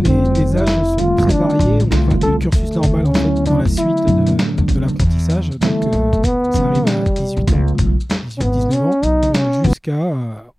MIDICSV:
0, 0, Header, 1, 6, 480
1, 0, Start_track
1, 0, Tempo, 618557
1, 41, Time_signature, 4, 2, 24, 8
1, 7552, End_track
2, 0, Start_track
2, 0, Title_t, "Trombone"
2, 0, Program_c, 0, 57
2, 58, Note_on_c, 0, 60, 97
2, 451, Note_on_c, 0, 64, 97
2, 463, Note_off_c, 0, 60, 0
2, 775, Note_on_c, 0, 65, 103
2, 786, Note_off_c, 0, 64, 0
2, 1015, Note_on_c, 0, 62, 104
2, 1027, Note_off_c, 0, 65, 0
2, 1404, Note_off_c, 0, 62, 0
2, 1729, Note_on_c, 0, 69, 104
2, 1835, Note_off_c, 0, 69, 0
2, 1967, Note_on_c, 0, 57, 81
2, 2365, Note_on_c, 0, 61, 93
2, 2377, Note_off_c, 0, 57, 0
2, 2685, Note_off_c, 0, 61, 0
2, 2692, Note_on_c, 0, 62, 80
2, 2798, Note_off_c, 0, 62, 0
2, 2938, Note_on_c, 0, 64, 92
2, 3378, Note_off_c, 0, 64, 0
2, 4375, Note_on_c, 0, 57, 98
2, 4855, Note_on_c, 0, 59, 121
2, 4867, Note_off_c, 0, 57, 0
2, 5341, Note_on_c, 0, 55, 94
2, 5353, Note_off_c, 0, 59, 0
2, 5811, Note_off_c, 0, 55, 0
2, 6500, Note_on_c, 0, 61, 69
2, 6532, Note_on_c, 0, 59, 85
2, 6544, Note_off_c, 0, 61, 0
2, 6781, Note_on_c, 0, 61, 100
2, 6793, Note_off_c, 0, 59, 0
2, 7017, Note_on_c, 0, 63, 95
2, 7029, Note_off_c, 0, 61, 0
2, 7260, Note_on_c, 0, 61, 93
2, 7271, Note_off_c, 0, 63, 0
2, 7496, Note_on_c, 0, 59, 94
2, 7508, Note_off_c, 0, 61, 0
2, 7552, Note_off_c, 0, 59, 0
2, 7552, End_track
3, 0, Start_track
3, 0, Title_t, "Tine electric piano"
3, 0, Program_c, 1, 4
3, 0, Note_on_c, 1, 50, 59
3, 0, Note_on_c, 1, 55, 63
3, 0, Note_on_c, 1, 57, 57
3, 0, Note_on_c, 1, 60, 52
3, 0, Note_on_c, 1, 65, 70
3, 485, Note_off_c, 1, 50, 0
3, 486, Note_off_c, 1, 55, 0
3, 490, Note_off_c, 1, 57, 0
3, 491, Note_off_c, 1, 60, 0
3, 495, Note_off_c, 1, 65, 0
3, 754, Note_on_c, 1, 50, 72
3, 759, Note_on_c, 1, 55, 67
3, 761, Note_on_c, 1, 56, 58
3, 767, Note_on_c, 1, 60, 73
3, 769, Note_on_c, 1, 65, 88
3, 814, Note_on_c, 1, 57, 75
3, 827, Note_off_c, 1, 56, 0
3, 1444, Note_off_c, 1, 50, 0
3, 1446, Note_off_c, 1, 55, 0
3, 1450, Note_off_c, 1, 60, 0
3, 1452, Note_off_c, 1, 65, 0
3, 1474, Note_off_c, 1, 57, 0
3, 1477, Note_on_c, 1, 50, 81
3, 1480, Note_on_c, 1, 55, 73
3, 1483, Note_on_c, 1, 57, 72
3, 1486, Note_on_c, 1, 60, 74
3, 1488, Note_on_c, 1, 65, 98
3, 1844, Note_off_c, 1, 50, 0
3, 1845, Note_off_c, 1, 55, 0
3, 1847, Note_off_c, 1, 57, 0
3, 1848, Note_off_c, 1, 60, 0
3, 1849, Note_off_c, 1, 65, 0
3, 2433, Note_on_c, 1, 50, 79
3, 2435, Note_on_c, 1, 54, 65
3, 2440, Note_on_c, 1, 57, 72
3, 2444, Note_on_c, 1, 59, 69
3, 2446, Note_on_c, 1, 64, 80
3, 3123, Note_off_c, 1, 50, 0
3, 3124, Note_off_c, 1, 54, 0
3, 3127, Note_off_c, 1, 57, 0
3, 3129, Note_off_c, 1, 59, 0
3, 3130, Note_off_c, 1, 64, 0
3, 3144, Note_on_c, 1, 50, 68
3, 3151, Note_on_c, 1, 54, 64
3, 3151, Note_on_c, 1, 57, 57
3, 3156, Note_on_c, 1, 59, 60
3, 3161, Note_on_c, 1, 62, 73
3, 3839, Note_off_c, 1, 50, 0
3, 3842, Note_off_c, 1, 54, 0
3, 3842, Note_off_c, 1, 57, 0
3, 3845, Note_off_c, 1, 59, 0
3, 3847, Note_off_c, 1, 62, 0
3, 4350, Note_on_c, 1, 50, 67
3, 4355, Note_on_c, 1, 52, 64
3, 4358, Note_on_c, 1, 55, 66
3, 4360, Note_on_c, 1, 59, 70
3, 4364, Note_on_c, 1, 64, 86
3, 4545, Note_off_c, 1, 50, 0
3, 4548, Note_off_c, 1, 52, 0
3, 4549, Note_off_c, 1, 55, 0
3, 4550, Note_off_c, 1, 59, 0
3, 4552, Note_off_c, 1, 64, 0
3, 5079, Note_on_c, 1, 50, 62
3, 5082, Note_on_c, 1, 52, 62
3, 5084, Note_on_c, 1, 54, 50
3, 5090, Note_on_c, 1, 59, 64
3, 5091, Note_on_c, 1, 61, 78
3, 5135, Note_on_c, 1, 55, 58
3, 5148, Note_off_c, 1, 54, 0
3, 5445, Note_off_c, 1, 50, 0
3, 5447, Note_off_c, 1, 52, 0
3, 5450, Note_off_c, 1, 59, 0
3, 5451, Note_off_c, 1, 61, 0
3, 5473, Note_off_c, 1, 55, 0
3, 5796, Note_on_c, 1, 49, 71
3, 5799, Note_on_c, 1, 56, 63
3, 5804, Note_on_c, 1, 57, 61
3, 5806, Note_on_c, 1, 59, 59
3, 5812, Note_on_c, 1, 65, 72
3, 6163, Note_off_c, 1, 49, 0
3, 6165, Note_off_c, 1, 56, 0
3, 6167, Note_off_c, 1, 57, 0
3, 6168, Note_off_c, 1, 59, 0
3, 6171, Note_off_c, 1, 65, 0
3, 7480, Note_on_c, 1, 52, 70
3, 7482, Note_on_c, 1, 54, 69
3, 7484, Note_on_c, 1, 57, 69
3, 7489, Note_on_c, 1, 61, 64
3, 7492, Note_on_c, 1, 66, 75
3, 7552, Note_off_c, 1, 52, 0
3, 7552, Note_off_c, 1, 54, 0
3, 7552, Note_off_c, 1, 57, 0
3, 7552, Note_off_c, 1, 61, 0
3, 7552, Note_off_c, 1, 66, 0
3, 7552, End_track
4, 0, Start_track
4, 0, Title_t, "Upright bass"
4, 0, Program_c, 2, 32
4, 41, Note_on_c, 2, 29, 104
4, 886, Note_off_c, 2, 29, 0
4, 918, Note_on_c, 2, 31, 98
4, 982, Note_off_c, 2, 31, 0
4, 1238, Note_on_c, 2, 33, 91
4, 1425, Note_off_c, 2, 33, 0
4, 1480, Note_on_c, 2, 36, 90
4, 1666, Note_off_c, 2, 36, 0
4, 1720, Note_on_c, 2, 36, 87
4, 1906, Note_off_c, 2, 36, 0
4, 1960, Note_on_c, 2, 38, 104
4, 2805, Note_off_c, 2, 38, 0
4, 2835, Note_on_c, 2, 38, 84
4, 2901, Note_off_c, 2, 38, 0
4, 3158, Note_on_c, 2, 42, 83
4, 3345, Note_off_c, 2, 42, 0
4, 3552, Note_on_c, 2, 40, 92
4, 3619, Note_off_c, 2, 40, 0
4, 3632, Note_on_c, 2, 38, 84
4, 3821, Note_off_c, 2, 38, 0
4, 3876, Note_on_c, 2, 40, 92
4, 4249, Note_off_c, 2, 40, 0
4, 4598, Note_on_c, 2, 35, 71
4, 4785, Note_off_c, 2, 35, 0
4, 4840, Note_on_c, 2, 38, 69
4, 5026, Note_off_c, 2, 38, 0
4, 5719, Note_on_c, 2, 35, 88
4, 5783, Note_off_c, 2, 35, 0
4, 5800, Note_on_c, 2, 37, 107
4, 5986, Note_off_c, 2, 37, 0
4, 6043, Note_on_c, 2, 35, 88
4, 6163, Note_off_c, 2, 35, 0
4, 6520, Note_on_c, 2, 32, 82
4, 6706, Note_off_c, 2, 32, 0
4, 7004, Note_on_c, 2, 35, 80
4, 7188, Note_off_c, 2, 35, 0
4, 7484, Note_on_c, 2, 37, 103
4, 7552, Note_off_c, 2, 37, 0
4, 7552, End_track
5, 0, Start_track
5, 0, Title_t, "Muted upright bass strokes"
5, 4517, Note_on_c, 9, 29, 46
5, 4594, Note_off_c, 9, 29, 0
5, 7552, End_track
6, 0, Start_track
6, 0, Title_t, "Drums"
6, 39, Note_on_c, 9, 42, 88
6, 40, Note_on_c, 9, 36, 97
6, 43, Note_on_c, 9, 82, 55
6, 116, Note_off_c, 9, 42, 0
6, 118, Note_off_c, 9, 36, 0
6, 121, Note_off_c, 9, 82, 0
6, 193, Note_on_c, 9, 82, 40
6, 271, Note_off_c, 9, 82, 0
6, 272, Note_on_c, 9, 42, 88
6, 285, Note_on_c, 9, 63, 48
6, 285, Note_on_c, 9, 82, 47
6, 350, Note_off_c, 9, 42, 0
6, 362, Note_off_c, 9, 63, 0
6, 362, Note_off_c, 9, 82, 0
6, 445, Note_on_c, 9, 82, 43
6, 516, Note_on_c, 9, 42, 80
6, 520, Note_off_c, 9, 82, 0
6, 520, Note_on_c, 9, 82, 59
6, 523, Note_on_c, 9, 38, 121
6, 593, Note_off_c, 9, 42, 0
6, 597, Note_off_c, 9, 82, 0
6, 601, Note_off_c, 9, 38, 0
6, 685, Note_on_c, 9, 82, 42
6, 762, Note_off_c, 9, 82, 0
6, 762, Note_on_c, 9, 42, 82
6, 762, Note_on_c, 9, 64, 75
6, 762, Note_on_c, 9, 82, 59
6, 840, Note_off_c, 9, 42, 0
6, 840, Note_off_c, 9, 64, 0
6, 840, Note_off_c, 9, 82, 0
6, 918, Note_on_c, 9, 36, 86
6, 924, Note_on_c, 9, 82, 48
6, 996, Note_off_c, 9, 36, 0
6, 1002, Note_off_c, 9, 82, 0
6, 1002, Note_on_c, 9, 82, 73
6, 1003, Note_on_c, 9, 36, 77
6, 1012, Note_on_c, 9, 42, 89
6, 1079, Note_off_c, 9, 82, 0
6, 1081, Note_off_c, 9, 36, 0
6, 1090, Note_off_c, 9, 42, 0
6, 1162, Note_on_c, 9, 82, 45
6, 1237, Note_on_c, 9, 36, 74
6, 1240, Note_off_c, 9, 82, 0
6, 1246, Note_on_c, 9, 42, 72
6, 1246, Note_on_c, 9, 82, 39
6, 1314, Note_off_c, 9, 36, 0
6, 1323, Note_off_c, 9, 42, 0
6, 1324, Note_off_c, 9, 82, 0
6, 1396, Note_on_c, 9, 42, 60
6, 1399, Note_on_c, 9, 63, 62
6, 1399, Note_on_c, 9, 82, 48
6, 1474, Note_off_c, 9, 42, 0
6, 1476, Note_off_c, 9, 63, 0
6, 1476, Note_off_c, 9, 82, 0
6, 1487, Note_on_c, 9, 82, 51
6, 1488, Note_on_c, 9, 42, 91
6, 1489, Note_on_c, 9, 38, 93
6, 1564, Note_off_c, 9, 82, 0
6, 1566, Note_off_c, 9, 42, 0
6, 1567, Note_off_c, 9, 38, 0
6, 1633, Note_on_c, 9, 63, 58
6, 1633, Note_on_c, 9, 82, 50
6, 1640, Note_on_c, 9, 36, 99
6, 1711, Note_off_c, 9, 63, 0
6, 1711, Note_off_c, 9, 82, 0
6, 1718, Note_off_c, 9, 36, 0
6, 1718, Note_on_c, 9, 42, 70
6, 1722, Note_on_c, 9, 64, 50
6, 1722, Note_on_c, 9, 82, 35
6, 1795, Note_off_c, 9, 42, 0
6, 1799, Note_off_c, 9, 64, 0
6, 1799, Note_off_c, 9, 82, 0
6, 1873, Note_on_c, 9, 63, 59
6, 1873, Note_on_c, 9, 82, 43
6, 1951, Note_off_c, 9, 63, 0
6, 1951, Note_off_c, 9, 82, 0
6, 1957, Note_on_c, 9, 42, 92
6, 1959, Note_on_c, 9, 36, 99
6, 1962, Note_on_c, 9, 82, 55
6, 2035, Note_off_c, 9, 42, 0
6, 2036, Note_off_c, 9, 36, 0
6, 2040, Note_off_c, 9, 82, 0
6, 2114, Note_on_c, 9, 82, 43
6, 2191, Note_off_c, 9, 82, 0
6, 2195, Note_on_c, 9, 42, 92
6, 2202, Note_on_c, 9, 36, 91
6, 2208, Note_on_c, 9, 63, 45
6, 2208, Note_on_c, 9, 82, 44
6, 2273, Note_off_c, 9, 42, 0
6, 2280, Note_off_c, 9, 36, 0
6, 2286, Note_off_c, 9, 63, 0
6, 2286, Note_off_c, 9, 82, 0
6, 2369, Note_on_c, 9, 82, 42
6, 2438, Note_on_c, 9, 42, 72
6, 2444, Note_off_c, 9, 82, 0
6, 2444, Note_on_c, 9, 64, 58
6, 2444, Note_on_c, 9, 82, 57
6, 2445, Note_on_c, 9, 38, 109
6, 2515, Note_off_c, 9, 42, 0
6, 2522, Note_off_c, 9, 64, 0
6, 2522, Note_off_c, 9, 82, 0
6, 2523, Note_off_c, 9, 38, 0
6, 2608, Note_on_c, 9, 82, 40
6, 2682, Note_on_c, 9, 42, 74
6, 2686, Note_off_c, 9, 82, 0
6, 2688, Note_on_c, 9, 64, 74
6, 2688, Note_on_c, 9, 82, 59
6, 2760, Note_off_c, 9, 42, 0
6, 2765, Note_off_c, 9, 64, 0
6, 2765, Note_off_c, 9, 82, 0
6, 2837, Note_on_c, 9, 36, 82
6, 2845, Note_on_c, 9, 82, 49
6, 2914, Note_off_c, 9, 36, 0
6, 2922, Note_off_c, 9, 82, 0
6, 2922, Note_on_c, 9, 82, 71
6, 2927, Note_on_c, 9, 42, 95
6, 3000, Note_off_c, 9, 82, 0
6, 3005, Note_off_c, 9, 42, 0
6, 3082, Note_on_c, 9, 82, 45
6, 3160, Note_off_c, 9, 82, 0
6, 3165, Note_on_c, 9, 42, 72
6, 3166, Note_on_c, 9, 82, 44
6, 3242, Note_off_c, 9, 42, 0
6, 3244, Note_off_c, 9, 82, 0
6, 3309, Note_on_c, 9, 42, 59
6, 3319, Note_on_c, 9, 63, 57
6, 3319, Note_on_c, 9, 82, 44
6, 3387, Note_off_c, 9, 42, 0
6, 3396, Note_off_c, 9, 63, 0
6, 3396, Note_off_c, 9, 82, 0
6, 3406, Note_on_c, 9, 42, 75
6, 3407, Note_on_c, 9, 38, 98
6, 3407, Note_on_c, 9, 82, 51
6, 3483, Note_off_c, 9, 42, 0
6, 3484, Note_off_c, 9, 82, 0
6, 3485, Note_off_c, 9, 38, 0
6, 3552, Note_on_c, 9, 63, 67
6, 3552, Note_on_c, 9, 82, 45
6, 3629, Note_off_c, 9, 63, 0
6, 3629, Note_off_c, 9, 82, 0
6, 3632, Note_on_c, 9, 36, 87
6, 3637, Note_on_c, 9, 42, 71
6, 3641, Note_on_c, 9, 64, 57
6, 3641, Note_on_c, 9, 82, 39
6, 3710, Note_off_c, 9, 36, 0
6, 3715, Note_off_c, 9, 42, 0
6, 3719, Note_off_c, 9, 64, 0
6, 3719, Note_off_c, 9, 82, 0
6, 3789, Note_on_c, 9, 63, 57
6, 3789, Note_on_c, 9, 82, 44
6, 3866, Note_off_c, 9, 63, 0
6, 3866, Note_off_c, 9, 82, 0
6, 3876, Note_on_c, 9, 42, 87
6, 3877, Note_on_c, 9, 36, 107
6, 3877, Note_on_c, 9, 82, 57
6, 3954, Note_off_c, 9, 42, 0
6, 3955, Note_off_c, 9, 36, 0
6, 3955, Note_off_c, 9, 82, 0
6, 4027, Note_on_c, 9, 82, 37
6, 4104, Note_off_c, 9, 82, 0
6, 4111, Note_on_c, 9, 42, 81
6, 4120, Note_on_c, 9, 82, 45
6, 4189, Note_off_c, 9, 42, 0
6, 4198, Note_off_c, 9, 82, 0
6, 4280, Note_on_c, 9, 82, 39
6, 4355, Note_off_c, 9, 82, 0
6, 4355, Note_on_c, 9, 64, 55
6, 4355, Note_on_c, 9, 82, 51
6, 4359, Note_on_c, 9, 42, 75
6, 4367, Note_on_c, 9, 38, 114
6, 4432, Note_off_c, 9, 64, 0
6, 4432, Note_off_c, 9, 82, 0
6, 4437, Note_off_c, 9, 42, 0
6, 4444, Note_off_c, 9, 38, 0
6, 4516, Note_on_c, 9, 82, 43
6, 4594, Note_off_c, 9, 82, 0
6, 4598, Note_on_c, 9, 64, 83
6, 4598, Note_on_c, 9, 82, 61
6, 4599, Note_on_c, 9, 42, 68
6, 4676, Note_off_c, 9, 42, 0
6, 4676, Note_off_c, 9, 64, 0
6, 4676, Note_off_c, 9, 82, 0
6, 4755, Note_on_c, 9, 36, 84
6, 4757, Note_on_c, 9, 82, 45
6, 4833, Note_off_c, 9, 36, 0
6, 4835, Note_off_c, 9, 82, 0
6, 4838, Note_on_c, 9, 82, 61
6, 4841, Note_on_c, 9, 36, 81
6, 4848, Note_on_c, 9, 42, 79
6, 4915, Note_off_c, 9, 82, 0
6, 4918, Note_off_c, 9, 36, 0
6, 4926, Note_off_c, 9, 42, 0
6, 4999, Note_on_c, 9, 82, 44
6, 5076, Note_on_c, 9, 36, 72
6, 5077, Note_off_c, 9, 82, 0
6, 5083, Note_on_c, 9, 82, 48
6, 5087, Note_on_c, 9, 42, 70
6, 5154, Note_off_c, 9, 36, 0
6, 5160, Note_off_c, 9, 82, 0
6, 5165, Note_off_c, 9, 42, 0
6, 5238, Note_on_c, 9, 63, 62
6, 5238, Note_on_c, 9, 82, 47
6, 5239, Note_on_c, 9, 42, 53
6, 5315, Note_off_c, 9, 63, 0
6, 5315, Note_off_c, 9, 82, 0
6, 5316, Note_off_c, 9, 42, 0
6, 5329, Note_on_c, 9, 82, 49
6, 5330, Note_on_c, 9, 42, 85
6, 5331, Note_on_c, 9, 38, 85
6, 5407, Note_off_c, 9, 82, 0
6, 5408, Note_off_c, 9, 42, 0
6, 5409, Note_off_c, 9, 38, 0
6, 5478, Note_on_c, 9, 82, 48
6, 5480, Note_on_c, 9, 36, 93
6, 5556, Note_off_c, 9, 82, 0
6, 5557, Note_on_c, 9, 42, 66
6, 5558, Note_off_c, 9, 36, 0
6, 5564, Note_on_c, 9, 64, 55
6, 5564, Note_on_c, 9, 82, 34
6, 5635, Note_off_c, 9, 42, 0
6, 5641, Note_off_c, 9, 64, 0
6, 5641, Note_off_c, 9, 82, 0
6, 5716, Note_on_c, 9, 63, 57
6, 5716, Note_on_c, 9, 82, 39
6, 5794, Note_off_c, 9, 63, 0
6, 5794, Note_off_c, 9, 82, 0
6, 5801, Note_on_c, 9, 36, 105
6, 5802, Note_on_c, 9, 42, 92
6, 5809, Note_on_c, 9, 82, 61
6, 5878, Note_off_c, 9, 36, 0
6, 5879, Note_off_c, 9, 42, 0
6, 5886, Note_off_c, 9, 82, 0
6, 5958, Note_on_c, 9, 82, 37
6, 6035, Note_off_c, 9, 82, 0
6, 6040, Note_on_c, 9, 42, 92
6, 6045, Note_on_c, 9, 36, 108
6, 6048, Note_on_c, 9, 82, 47
6, 6117, Note_off_c, 9, 42, 0
6, 6122, Note_off_c, 9, 36, 0
6, 6126, Note_off_c, 9, 82, 0
6, 6210, Note_on_c, 9, 82, 46
6, 6282, Note_off_c, 9, 82, 0
6, 6282, Note_on_c, 9, 64, 58
6, 6282, Note_on_c, 9, 82, 60
6, 6284, Note_on_c, 9, 42, 80
6, 6292, Note_on_c, 9, 38, 110
6, 6359, Note_off_c, 9, 64, 0
6, 6359, Note_off_c, 9, 82, 0
6, 6362, Note_off_c, 9, 42, 0
6, 6370, Note_off_c, 9, 38, 0
6, 6444, Note_on_c, 9, 82, 46
6, 6521, Note_off_c, 9, 82, 0
6, 6522, Note_on_c, 9, 64, 83
6, 6522, Note_on_c, 9, 82, 58
6, 6526, Note_on_c, 9, 42, 77
6, 6600, Note_off_c, 9, 64, 0
6, 6600, Note_off_c, 9, 82, 0
6, 6603, Note_off_c, 9, 42, 0
6, 6682, Note_on_c, 9, 82, 49
6, 6759, Note_off_c, 9, 82, 0
6, 6759, Note_on_c, 9, 82, 66
6, 6774, Note_on_c, 9, 42, 81
6, 6837, Note_off_c, 9, 82, 0
6, 6852, Note_off_c, 9, 42, 0
6, 6921, Note_on_c, 9, 82, 49
6, 6999, Note_off_c, 9, 82, 0
6, 7008, Note_on_c, 9, 82, 46
6, 7010, Note_on_c, 9, 42, 66
6, 7085, Note_off_c, 9, 82, 0
6, 7087, Note_off_c, 9, 42, 0
6, 7160, Note_on_c, 9, 42, 55
6, 7161, Note_on_c, 9, 63, 60
6, 7161, Note_on_c, 9, 82, 41
6, 7238, Note_off_c, 9, 42, 0
6, 7238, Note_off_c, 9, 63, 0
6, 7238, Note_off_c, 9, 82, 0
6, 7248, Note_on_c, 9, 82, 52
6, 7251, Note_on_c, 9, 42, 88
6, 7252, Note_on_c, 9, 38, 93
6, 7326, Note_off_c, 9, 82, 0
6, 7329, Note_off_c, 9, 42, 0
6, 7330, Note_off_c, 9, 38, 0
6, 7396, Note_on_c, 9, 82, 50
6, 7474, Note_off_c, 9, 82, 0
6, 7481, Note_on_c, 9, 42, 63
6, 7484, Note_on_c, 9, 36, 98
6, 7485, Note_on_c, 9, 64, 55
6, 7485, Note_on_c, 9, 82, 34
6, 7552, Note_off_c, 9, 36, 0
6, 7552, Note_off_c, 9, 42, 0
6, 7552, Note_off_c, 9, 64, 0
6, 7552, Note_off_c, 9, 82, 0
6, 7552, End_track
0, 0, End_of_file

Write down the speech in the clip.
Les, les âges sont très variés. On va du cursus normal en fait dans la suite de, de l'apprentissage. Donc euh, on- ça arrive à 18 ans, 18-19 ans, jusqu'à...